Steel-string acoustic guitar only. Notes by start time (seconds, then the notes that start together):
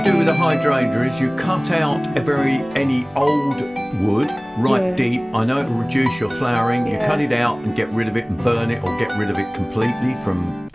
0.04 C3 E3 G3 C4 G4
0.52 E3 G3 C4 G4
0.74 G3 C4 G4
0.97 E3 G3 C4 G4
1.21 G3 C4 G4
1.42 D3 A3 D4 G4
1.89 D3 A3 E4 F#4
2.11 A3 E4 F#4
2.36 D3 A3 E4 F#4
2.58 A3 E4 F#4
2.80 G2 D3 G3 B3 D4 G4
3.28 G3 B3 D4 G4
3.53 G3 B3 D4 G4
3.77 G3 B3 D4 G4
4.00 G3 B3 D4 G4
4.23 F#3 A3 D4 F#4
4.67 F#3 A3 D4 F#4
5.13 F#3 A3 D4 F#4
5.37 A3 D4 F#4
5.59 E2 B2 E3 G3 B3 G4
6.06 E3 G3 B3 G4
6.29 E3 G3 B3 G4
6.51 E3 G3 B3 G4
6.75 E3 G3 B3 G4
6.99 D3 A3 D4 F#4
7.44 D3 A3 D4 F#4
7.68 A3 D4 F#4
7.91 D3 A3 D4 F#4
8.38 G2 D3 G3 B3 D4 G4
8.83 G3 B3 D4 G4
9.32 G3 B3 D4 G4
9.55 G3 B3 D4 G4
9.79 D3 A3 D4 G4
10.25 D3 A3 D4 G4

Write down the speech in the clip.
do with a hydrangea is you cut out a very any old wood right Yeah. deep. I know it will reduce your flowering. You cut it out and get rid of it and burn it, or get rid of it completely from